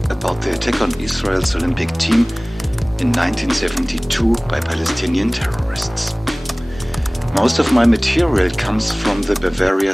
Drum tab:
HH |------x-----------x-----------x-----------x-----|------x-----------x-----------x-----------x-----|------x-----------x-----------x-----------x-----|------x-----------x-----------x-----------x-----|
SH |------------------------------x-----------x-----|---------------------------------------------x--|------------------------------x-----------x-----|------------------------------------------------|
SD |------------------------o-----------------------|------------------------o-----------------------|------------------------o-----------------------|------------------------o-----------------------|
T2 |------o--o--------------------------------o-----|------o--o-----------------------------------o--|------o--o--------------------------------o-----|------o--o-----------------------------------o--|
BD |o-----------------------------------------------|o-----------------------------------------o-----|o-----------------------------------------------|o-----------------------------------------o-----|

HH |------x-----------x-----------x-----------x-----|------x-----------x--------x--x-----------x-----|------x-x-x-------x-----------x-----------x-----|
SH |------------------------------x-----------x-----|------x-----------------------------------x-----|------------------------------x-----------x-----|
SD |------------------------o-----------------------|------------------------o-----------------------|------------------------o-----------------------|
T2 |------o--o--------------------------------o-----|------o--o-----------------------------------o--|------o--o--------------------------------o-----|
BD |o-----------------------------------------------|o-----------------------------o-----------o-----|o-----------------------------------------------|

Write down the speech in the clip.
about the attack on Israel's Olympic team in 1972 by Palestinian terrorists. Most of my material comes from the Bavaria